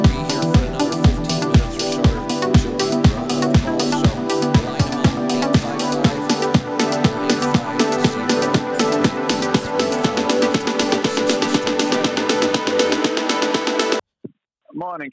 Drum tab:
HH |x-oxx-oxx-oxo-ox|x-oxx-oxx-oxx-ox|x-oxx-oxx-oxo-ox|x-oxx-oxx-oxx-ox|
SH |----------------|----------------|----------------|x-xxx-xxx-xxx-xx|
SD |o---o---o---o---|o---o---o---o---|o---o---o---o---|o-o-o-o-o-o-o-o-|
BD |o---o---o---o---|o---o---o---o---|o---o-o-o---o---|o---o---o---o---|

HH |x-oxx-oxx-oxo-ox|x-oxx-oxx-oxx-ox|x-oxx-oxx-oxo-ox|
SH |x-xxx-xxx-xxx-xx|x-xxx-xxx-xxx-xx|x-xxx-xxx-xxx-xx|
SD |o-o-o-o-o-o-o-o-|oooooooooooooooo|oooooooooooooooo|
BD |o---o---o---o---|o---o---o---o---|o---o---o---o---|